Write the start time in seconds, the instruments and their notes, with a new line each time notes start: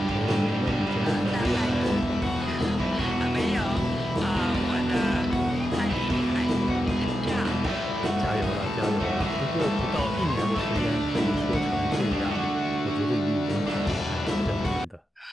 Already playing: overdriven electric guitar G4 G5
0.08 picked electric bass G1, distorted electric guitar G2 D3 G3, kick, crash
0.27 picked electric bass G1, distorted electric guitar G2 D3 G3, snare, crash
0.46 picked electric bass G1, distorted electric guitar G2 D3 G3, crash
0.67 picked electric bass G1, distorted electric guitar G2 D3 G3, kick, crash
0.86 picked electric bass G1, distorted electric guitar G2 D3 G3, crash
1.05 picked electric bass G1, distorted electric guitar G2 D3 G3, snare, crash
1.24 picked electric bass B1, distorted electric guitar G2 D3 G3, snare
1.44 picked electric bass E1, distorted electric guitar E2 B2 E3, overdriven electric guitar D4 D5, kick, crash
1.63 picked electric bass E1
1.81 picked electric bass D2, overdriven electric guitar E4 E5, snare, open hi-hat
2.03 picked electric bass E1, kick
2.22 picked electric bass E1, overdriven electric guitar F#4 F#5, kick, open hi-hat
2.40 picked electric bass E1, overdriven electric guitar G#4 G#5
2.58 picked electric bass E2, snare, open hi-hat
2.78 picked electric bass B1, distorted electric guitar E2 B2 E3, overdriven electric guitar E4 E5, kick
2.98 picked electric bass E1, distorted electric guitar E2 B2 E3, overdriven electric guitar F#4 F#5, kick, open hi-hat
3.16 picked electric bass E1
3.37 picked electric bass E1, snare, open hi-hat
3.57 picked electric bass E1, overdriven electric guitar E4 E5, kick
3.76 picked electric bass E1, overdriven electric guitar E4 E5, kick, open hi-hat
3.95 picked electric bass B1
4.15 picked electric bass E1, snare, open hi-hat
4.34 picked electric bass E1, distorted electric guitar E2 B2 E3, kick
4.53 picked electric bass E1, distorted electric guitar E2 B2 E3, overdriven electric guitar D4 D5, kick, open hi-hat
4.74 picked electric bass E1
4.94 picked electric bass D2, overdriven electric guitar E4 E5, snare, open hi-hat
5.13 picked electric bass E1, kick
5.32 picked electric bass E1, overdriven electric guitar F#4 F#5, kick, open hi-hat
5.49 picked electric bass E1, overdriven electric guitar G#4 G#5
5.70 picked electric bass E2, snare, open hi-hat
5.90 picked electric bass B1, distorted electric guitar E2 B2 E3, overdriven electric guitar E4 E5, kick
6.10 picked electric bass E1, distorted electric guitar E2 B2 E3, overdriven electric guitar E4 E5, kick, open hi-hat
6.28 picked electric bass E1
6.48 picked electric bass E1, snare, open hi-hat
6.68 picked electric bass E1, overdriven electric guitar F#4 F#5, kick
6.87 picked electric bass E1, overdriven electric guitar G#4 G#5, kick, snare
7.06 picked electric bass B1, snare
7.25 picked electric bass E1, snare
7.44 picked electric bass E1, distorted electric guitar E2 B2 E3, snare
7.64 picked electric bass A1, distorted electric guitar A2 E3 A3, overdriven electric guitar E4 E5, kick, crash
7.83 picked electric bass A1
8.02 picked electric bass F#1, overdriven electric guitar F#4 F#5, snare, open hi-hat
8.23 picked electric bass A1, kick
8.42 picked electric bass A1, overdriven electric guitar G#4 G#5, kick, open hi-hat
8.60 picked electric bass A1, overdriven electric guitar A4 A5
8.80 picked electric bass A2, snare, open hi-hat
9.00 picked electric bass E2, distorted electric guitar A2 E3 A3, overdriven electric guitar F#4 F#5, kick
9.19 picked electric bass A1, distorted electric guitar A2 E3 A3, overdriven electric guitar G#4 G#5, kick, open hi-hat
9.38 picked electric bass A1
9.58 picked electric bass A1, overdriven electric guitar A4 A5, snare, open hi-hat
9.79 picked electric bass A1, kick
9.98 picked electric bass A1, overdriven electric guitar B4 B5, kick, open hi-hat
10.15 picked electric bass E2, overdriven electric guitar C#5 C#6
10.35 picked electric bass A1, snare, open hi-hat
10.55 picked electric bass A1, distorted electric guitar A2 E3 A3, overdriven electric guitar A4 A5, kick
10.75 picked electric bass D2, distorted electric guitar D3 A3 D4, overdriven electric guitar D4, kick, open hi-hat
10.79 overdriven electric guitar D5
10.94 picked electric bass D2
11.14 picked electric bass B1, overdriven electric guitar E4, snare, open hi-hat
11.18 overdriven electric guitar E5
11.33 picked electric bass D2, kick
11.53 picked electric bass D2, overdriven electric guitar F#4 F#5, kick, open hi-hat
11.70 picked electric bass D2
11.90 picked electric bass D3, overdriven electric guitar G#4 G#5, snare, open hi-hat
12.11 picked electric bass D2, distorted electric guitar D3 A3 D4, kick
12.30 distorted electric guitar D3 A3 D4, overdriven electric guitar F#4 F#5
13.48 snare
13.66 distorted electric guitar D3 A3 D4, snare
13.86 picked electric bass E1, distorted electric guitar E2 B2 E3, overdriven electric guitar D4 D5, kick, crash
14.05 picked electric bass E1
14.25 picked electric bass D2, overdriven electric guitar E4 E5, snare, open hi-hat
14.45 picked electric bass E1, kick
14.63 picked electric bass E1, overdriven electric guitar F#4 F#5, kick, open hi-hat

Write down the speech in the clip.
哦，那你真的很厉害啊大概有哎。啊，没有啊、我的汉语还很差。加油啦，加油啦！不过不到一年的时间可以说成这样，我觉得你已经很厉害了，真的真的，